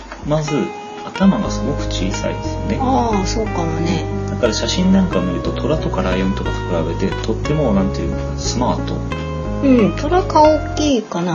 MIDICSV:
0, 0, Header, 1, 4, 480
1, 0, Start_track
1, 0, Tempo, 666667
1, 1042, Time_signature, 6, 3, 24, 8
1, 7862, End_track
2, 0, Start_track
2, 0, Title_t, "Clean electric guitar"
2, 0, Program_c, 0, 27
2, 346, Note_on_c, 0, 68, 66
2, 785, Note_off_c, 0, 68, 0
2, 832, Note_on_c, 0, 72, 80
2, 1508, Note_off_c, 0, 72, 0
2, 1540, Note_on_c, 0, 70, 75
2, 2255, Note_on_c, 0, 68, 70
2, 2272, Note_off_c, 0, 70, 0
2, 2492, Note_off_c, 0, 68, 0
2, 2495, Note_on_c, 0, 67, 74
2, 3179, Note_off_c, 0, 67, 0
2, 3210, Note_on_c, 0, 70, 81
2, 3657, Note_off_c, 0, 70, 0
2, 3694, Note_on_c, 0, 73, 91
2, 4407, Note_off_c, 0, 73, 0
2, 4410, Note_on_c, 0, 71, 76
2, 4646, Note_off_c, 0, 71, 0
2, 4649, Note_on_c, 0, 70, 80
2, 5124, Note_off_c, 0, 70, 0
2, 5127, Note_on_c, 0, 71, 79
2, 5191, Note_off_c, 0, 71, 0
2, 5365, Note_on_c, 0, 73, 77
2, 6053, Note_off_c, 0, 73, 0
2, 6566, Note_on_c, 0, 72, 82
2, 7044, Note_off_c, 0, 72, 0
2, 7047, Note_on_c, 0, 75, 84
2, 7385, Note_off_c, 0, 75, 0
2, 7385, Note_on_c, 0, 73, 84
2, 7493, Note_off_c, 0, 73, 0
2, 7522, Note_on_c, 0, 77, 80
2, 7862, Note_off_c, 0, 77, 0
2, 7862, End_track
3, 0, Start_track
3, 0, Title_t, "Upright piano"
3, 0, Program_c, 1, 0
3, 1042, Note_on_c, 1, 56, 52
3, 1169, Control_c, 1, 64, 127
3, 1281, Note_on_c, 1, 63, 39
3, 1510, Note_off_c, 1, 56, 0
3, 1520, Note_on_c, 1, 56, 43
3, 1745, Note_off_c, 1, 63, 0
3, 1756, Note_on_c, 1, 63, 49
3, 1989, Note_off_c, 1, 56, 0
3, 2000, Note_on_c, 1, 56, 49
3, 2224, Note_off_c, 1, 63, 0
3, 2235, Note_on_c, 1, 63, 46
3, 2466, Note_off_c, 1, 56, 0
3, 2471, Note_off_c, 1, 63, 0
3, 2479, Note_on_c, 1, 55, 58
3, 2492, Control_c, 1, 64, 0
3, 2598, Control_c, 1, 64, 127
3, 2713, Note_on_c, 1, 63, 43
3, 2947, Note_off_c, 1, 55, 0
3, 2957, Note_on_c, 1, 55, 46
3, 3187, Note_off_c, 1, 63, 0
3, 3198, Note_on_c, 1, 63, 46
3, 3426, Note_off_c, 1, 55, 0
3, 3436, Note_on_c, 1, 55, 49
3, 3667, Note_off_c, 1, 63, 0
3, 3678, Note_on_c, 1, 63, 51
3, 3904, Note_off_c, 1, 55, 0
3, 3912, Note_off_c, 1, 63, 0
3, 3918, Note_on_c, 1, 59, 56
3, 3932, Control_c, 1, 64, 0
3, 4052, Control_c, 1, 64, 127
3, 4160, Note_on_c, 1, 66, 46
3, 4389, Note_off_c, 1, 59, 0
3, 4400, Note_on_c, 1, 59, 50
3, 4632, Note_off_c, 1, 66, 0
3, 4643, Note_on_c, 1, 66, 46
3, 4870, Note_off_c, 1, 59, 0
3, 4881, Note_on_c, 1, 59, 45
3, 5109, Note_off_c, 1, 66, 0
3, 5120, Note_on_c, 1, 66, 43
3, 5346, Note_off_c, 1, 59, 0
3, 5353, Note_off_c, 1, 66, 0
3, 5364, Note_on_c, 1, 61, 52
3, 5371, Control_c, 1, 64, 0
3, 5477, Control_c, 1, 64, 127
3, 5606, Note_on_c, 1, 68, 41
3, 5837, Note_off_c, 1, 61, 0
3, 5848, Note_on_c, 1, 61, 43
3, 6074, Note_off_c, 1, 68, 0
3, 6085, Note_on_c, 1, 68, 45
3, 6312, Note_off_c, 1, 61, 0
3, 6323, Note_on_c, 1, 61, 47
3, 6551, Note_off_c, 1, 68, 0
3, 6562, Note_on_c, 1, 68, 43
3, 6786, Note_off_c, 1, 61, 0
3, 6793, Note_off_c, 1, 68, 0
3, 6802, Note_on_c, 1, 56, 57
3, 6809, Control_c, 1, 64, 0
3, 6950, Control_c, 1, 64, 127
3, 7044, Note_on_c, 1, 63, 44
3, 7281, Note_on_c, 1, 68, 45
3, 7512, Note_off_c, 1, 63, 0
3, 7523, Note_on_c, 1, 63, 48
3, 7745, Note_off_c, 1, 68, 0
3, 7756, Note_on_c, 1, 68, 48
3, 7862, Note_off_c, 1, 56, 0
3, 7862, Note_off_c, 1, 63, 0
3, 7862, Note_off_c, 1, 68, 0
3, 7862, End_track
4, 0, Start_track
4, 0, Title_t, "Fingered electric bass"
4, 0, Program_c, 2, 33
4, 1044, Note_on_c, 2, 32, 67
4, 1734, Note_off_c, 2, 32, 0
4, 1761, Note_on_c, 2, 29, 70
4, 2212, Note_off_c, 2, 29, 0
4, 2239, Note_on_c, 2, 32, 68
4, 2466, Note_off_c, 2, 32, 0
4, 2479, Note_on_c, 2, 31, 81
4, 3172, Note_off_c, 2, 31, 0
4, 3199, Note_on_c, 2, 29, 74
4, 3651, Note_off_c, 2, 29, 0
4, 3681, Note_on_c, 2, 36, 73
4, 3907, Note_off_c, 2, 36, 0
4, 3923, Note_on_c, 2, 35, 82
4, 4613, Note_off_c, 2, 35, 0
4, 4640, Note_on_c, 2, 32, 74
4, 5091, Note_off_c, 2, 32, 0
4, 5118, Note_on_c, 2, 32, 77
4, 5345, Note_off_c, 2, 32, 0
4, 5358, Note_on_c, 2, 37, 80
4, 6050, Note_off_c, 2, 37, 0
4, 6082, Note_on_c, 2, 34, 74
4, 6532, Note_off_c, 2, 34, 0
4, 6559, Note_on_c, 2, 39, 76
4, 6785, Note_off_c, 2, 39, 0
4, 6799, Note_on_c, 2, 32, 73
4, 7489, Note_off_c, 2, 32, 0
4, 7521, Note_on_c, 2, 29, 64
4, 7862, Note_off_c, 2, 29, 0
4, 7862, End_track
0, 0, End_of_file